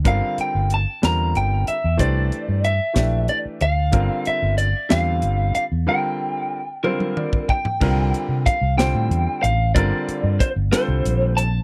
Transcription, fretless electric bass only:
X:1
M:6/8
L:1/16
Q:3/8=62
K:Gdor
V:1 name="Fretless electric bass" clef=bass
G,,, z2 G,,,2 z E,,2 G,,,2 z E,, | C,,2 z G,,2 z B,,,2 z2 D,,2 | G,,, z2 G,,,2 z E,,2 G,,,2 z E,, | z12 |
C,,2 z C, z C,,2 A,, E,, z A,,,2 | G,,, z2 G,, z G,,, z C,, B,,,4 |]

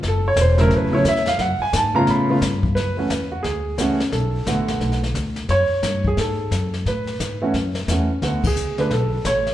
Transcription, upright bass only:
X:1
M:4/4
L:1/8
Q:"Swing" 1/4=176
K:F#m
V:1 name="Upright bass" clef=bass
F,,,2 E,,,2 A,,,2 E,,2 | F,, z G,,2 A,,2 =G,,2 | F,,2 E,,2 D,,2 C,,2 | B,,,2 A,,,2 B,,,2 D,,2 |
F,, z =G,,2 ^G,,2 F,,2 | A,,2 G,,2 F,,2 E,,2 | D,,2 C,,2 B,,,2 A,,,2 |]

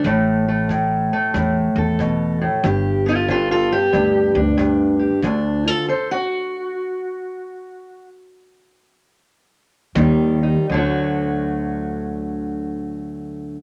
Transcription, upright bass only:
X:1
M:4/4
L:1/8
Q:"Swing" 1/4=92
K:Ador
V:1 name="Upright bass" clef=bass
A,,,4 E,, E,,3 | G,,,4 D,, D,,3 | D,,2 z6 | z6 _E,,2 |
D,,8 |]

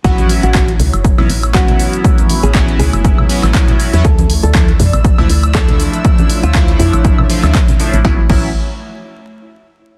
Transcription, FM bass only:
X:1
M:4/4
L:1/16
Q:"Swing 16ths" 1/4=120
K:A
V:1 name="FM bass" clef=bass
A,,,3 A,,, A,,,2 C,, F,,,2 A,,, A,,,4- A,,, z | z3 A,,, A,,,2 C,, F,,,2 z2 A,,, z3 E,, | D,,3 D,, D,,2 =F,, A,,,2 D,, D,,4- D,, z | z3 D,, D,,2 =F,, A,,,2 z2 D,, z3 A,,, |
A,,, z A,,,2 z12 |]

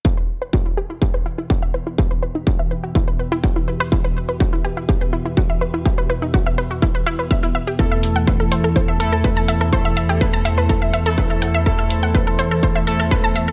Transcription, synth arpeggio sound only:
X:1
M:4/4
L:1/16
Q:1/4=124
K:Em
V:1 name="Synth arpeggio sound"
E B z B F E G E G B E E F e B E | G B B ^D F e B F E B B E F E B B | E B z B F E G E G B E E F e B E | G B B ^D F e B F E B E B e E e G |
A e z f B A c A c e A A B a e A | c e e G B a e B A e e A B A f e | A e z f B A c A c e A A B a e A |]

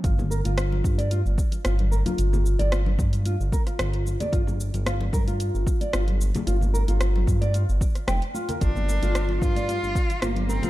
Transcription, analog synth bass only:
X:1
M:4/4
L:1/16
Q:"Swing 16ths" 1/4=112
K:Gm
V:1 name="Analog synth bass" clef=bass
G,,,3 G,,,3 G,,3 G,,, z2 G,,,3 z | G,,,3 G,,,3 G,,3 G,,, z2 G,,,3 z | G,,,3 G,,,3 G,,3 G,,, z2 G,,,3 z | G,,,3 G,,,3 G,,3 G,,, z2 F,,, z3 |
G,,,3 G,,,3 G,,3 G,,, z2 G,,,3 z |]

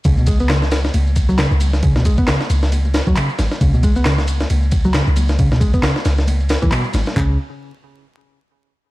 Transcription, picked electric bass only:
X:1
M:4/4
L:1/16
Q:"Swing 16ths" 1/4=135
K:Bdor
V:1 name="Picked electric bass" clef=bass
C, B,, G, B, C, z6 F, C, z3 | C, B,, G, B, C, z6 F, C, z3 | C, B,, G, B, C, z6 F, C, z3 | C, B,, G, B, C, z6 E, B,, z3 |
C,2 z12 z2 |]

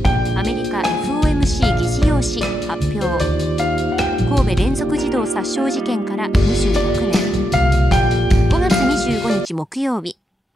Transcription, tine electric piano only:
X:1
M:4/4
L:1/8
Q:1/4=76
K:Gm
V:1 name="Tine electric piano"
[B,DF_Ad] [B,DFAc]3 [B,DFAd]4 | [B,EFGd] [B,EFGc]3 [B,EFGd]4 | [B,FGAd]4 [B,FGAd]4 |]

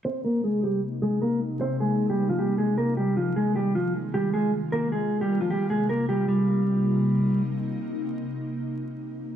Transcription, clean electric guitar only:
X:1
M:4/4
L:1/16
Q:1/4=154
K:Cm
V:1 name="Clean electric guitar"
[Cc]2 [B,B]2 [A,A]2 [G,G]2 z2 [A,A]2 [B,B]2 z2 | [Cc]2 [A,A]3 [G,G]2 [F,F] [G,G]2 [A,A]2 [B,B]2 [G,G]2 | [F,F]2 [A,A]2 [G,G]2 [F,F]2 z2 [G,G]2 [A,A]2 z2 | [B,B]2 [A,A]3 [G,G]2 [F,F] [G,G]2 [A,A]2 [B,B]2 [G,G]2 |
G,12 z4 | z16 |]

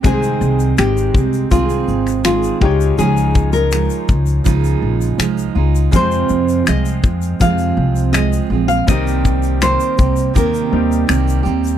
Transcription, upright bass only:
X:1
M:4/4
L:1/16
Q:1/4=82
K:Dblyd
V:1 name="Upright bass" clef=bass
C,,2 C,,2 A,,,2 C,,2 C,,2 A,,,4 D,,2 | D,,4- D,, z D,,2 D,,2 B,,,2 C,,2 D,,2 | F,,2 F,,2 C,,2 F,,2 F,,2 C,,4 B,,,2 | C,,4- C,, z C,,2 E,,2 E,,2 C,,2 E,,2 |]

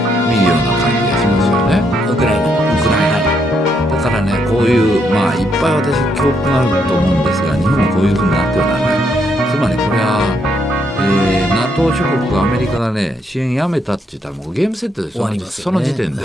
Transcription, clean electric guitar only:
X:1
M:4/4
L:1/16
Q:1/4=113
K:G#dor
V:1 name="Clean electric guitar"
[G,CEA] z2 [G,CEc] z [G,CEA] [G,CEA] z [G,CEA]2 z [G,CEc] z2 [G,CEA]2 | [A,C=GA] z2 [A,CGA] z [A,CGc] [A,CGA] z [A,CGA] z2 [A,CGA] z [A,CGA] [A,CGA] z | [F,B,DA] z [F,B,DB] [F,B,DB] z2 [F,B,DA] [F,B,DA] z2 [F,B,DA] [F,B,DA] z2 [A,DGc] z | [A,DGc] z [A,DGd] [A,DGc] z2 [A,DGc] [A,DGc] z [A,DGc] [A,DGc] z2 [A,DGc] [A,DFc] z |
[A,DFc] z [A,DFd] [A,DFd] z2 [A,DFc] [A,DFc] z2 [A,DFc] [A,DFc] z2 [B,DEc] z | [B,DEc] z [B,DEd] [B,DEc] z2 [B,DEc] [B,DEc] z [B,DEc] [B,DEc] z2 [B,DEc] z2 |]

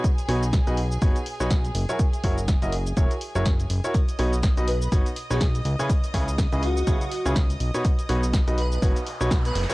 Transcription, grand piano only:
X:1
M:4/4
L:1/16
Q:"Swing 16ths" 1/4=123
K:B
V:1 name="Grand piano"
z2 [B,,DFBc] z2 [B,,DFBd] z2 [B,,DFBc] z2 [B,,DFBc] z3 [F,EFAc] | z2 [F,EFAc] z2 [F,EFAd] z2 [F,EFAc] z2 [F,EFAc] z3 [EFAc] | z2 [B,,DFBc] z2 [B,,DFBd] z2 [B,,DFBc] z2 [B,,DFBc] z3 [C,EGBc] | z2 [C,EGBc] z2 [C,EGBd] z2 [C,EGBc] z2 [C,EGBc] z3 [B,,DFBc] |
z2 [B,,DFBc] z2 [B,,DFBd] z2 [B,,DFBc] z2 [B,,DFBc] z3 [F,EFAc] |]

